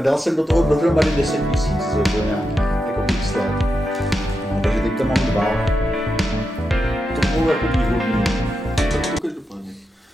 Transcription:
0.50 analog synth pad D3 D4 E4 F#4, electric grand piano A3 E4 F#4 D5, kick
0.63 analog synth bass D2
0.89 analog synth bass D2
1.02 kick, snare
1.15 analog synth bass D2
1.28 electric grand piano A3 E4 F#4 B4
1.41 analog synth bass D1
1.54 kick
1.67 analog synth bass D2
1.79 electric grand piano A3 E4 F#4 D5
1.93 analog synth bass D2
2.05 kick, snare
2.19 analog synth bass D1
2.44 analog synth bass A1
2.57 electric grand piano B3 D4 G4 D5, analog synth pad B3 G4, kick
2.70 analog synth bass G1
2.96 analog synth bass G1
3.09 kick, snare
3.22 analog synth bass G1
3.35 electric grand piano B3 D4 G4 B4
3.48 analog synth bass G1
3.61 kick
3.74 analog synth bass G1
3.86 electric grand piano B3 D4 G4 D5
3.99 analog synth bass G1
4.12 kick, snare
4.25 analog synth bass G1
4.51 analog synth bass G1
4.64 electric grand piano A3 D4 E4 D5, analog synth pad A3 E4, kick
4.77 analog synth bass A1
5.03 analog synth bass A1
5.16 kick, snare
5.29 analog synth bass A1
5.41 electric grand piano A3 D4 E4 C#5
5.55 analog synth bass A2
5.67 kick
5.81 analog synth bass A1
5.93 electric grand piano A3 D4 E4 D5
6.06 analog synth bass A1
6.19 kick, snare
6.32 analog synth bass A2
6.58 analog synth bass E2
6.71 electric grand piano A#3 C4 F4 C5, analog synth pad A#3 C4 F4, kick
6.84 analog synth bass A#1
7.10 analog synth bass A#1
7.23 kick, snare
7.36 analog synth bass A#1
7.48 electric grand piano A#3 C4 F4 A#4
7.62 analog synth bass A#1
7.74 kick
7.87 analog synth bass A#1
8.00 electric grand piano A#3 C4 F4 C5
8.13 analog synth bass A#1
8.26 kick, snare
8.39 analog synth bass A#1
8.65 analog synth bass A#1
8.78 synth arpeggio sound D3, analog synth pad D3 A3 E4 F#4, electric grand piano A3 E4 F#4 D5, kick, closed hi-hat
8.91 analog synth bass D2, closed hi-hat
9.04 synth arpeggio sound F#3, closed hi-hat

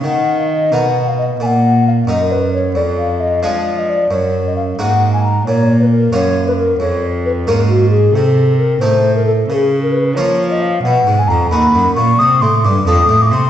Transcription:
0.03 cello D#3, harpsichord D#3, flute F#5
0.39 flute F5
0.51 flute D#5
0.72 harpsichord B2 D#4 A#4, cello B2, flute F#5
1.08 flute F5
1.19 flute D#5
1.40 cello A#2, harpsichord A#2, flute G#5
1.46 flute F#5
1.88 flute F5
2.07 harpsichord F#2 D#4 A#4, cello F#2, flute D#5
2.32 flute B4
2.53 flute C#5
2.75 cello F2, harpsichord F2, flute D5
2.98 flute F5
3.20 flute D#5
3.43 cello F3, harpsichord F3 G#3 D4 G#4, flute F5
3.79 flute D#5
3.89 flute D5
4.11 harpsichord F#2, cello F#2, flute C#5
4.47 flute D#5
4.56 flute F5
4.79 cello G#2, harpsichord G#2 A#3 D#4 F#4, flute F#5
5.13 flute G#5
5.23 flute A#5
5.46 cello A#2, harpsichord A#2, flute C#5
5.81 flute B4
5.90 flute A#4
6.12 harpsichord F#2 A#3 C#4 F4, cello F#2, flute C#5
6.48 flute B4
6.57 flute A#4
6.80 cello F2, harpsichord F2, flute C#5
7.26 flute B4
7.47 cello G#2, harpsichord G#2 A#3 C#4 F4, flute A#4
7.69 flute F#4
7.90 flute G#4
8.14 cello C3, harpsichord C3, flute A4
8.58 flute A#4
8.81 cello A2, harpsichord A2 A3 D#4, flute C5
9.16 flute A#4
9.26 flute A4
9.49 cello C#3, harpsichord C#3, flute A#4
9.54 flute G#4
9.83 flute A#4
9.92 flute B4
10.15 cello F3, harpsichord F3 A#3 C#4 F4, flute C#5
10.51 flute D#5
10.61 flute F5
10.83 cello B2, harpsichord B2, flute F#5
11.06 cello G#2, harpsichord G#2
11.19 flute G#5
11.28 cello F2, harpsichord F2, flute A#5
11.50 harpsichord D#2 D#4 F#4, cello D#2, flute B5
11.74 cello F#2, harpsichord F#2
11.95 cello A#2, harpsichord A#2, flute C#6
12.18 cello C3, harpsichord C3, flute D#6
12.41 cello A2, harpsichord A2, flute C6
12.63 cello G2, harpsichord G2, flute D6
12.86 cello F2, harpsichord F2 F4 A4, flute D#6
13.09 cello A2, harpsichord A2
13.22 flute D6
13.32 cello C3, harpsichord C3, flute C6

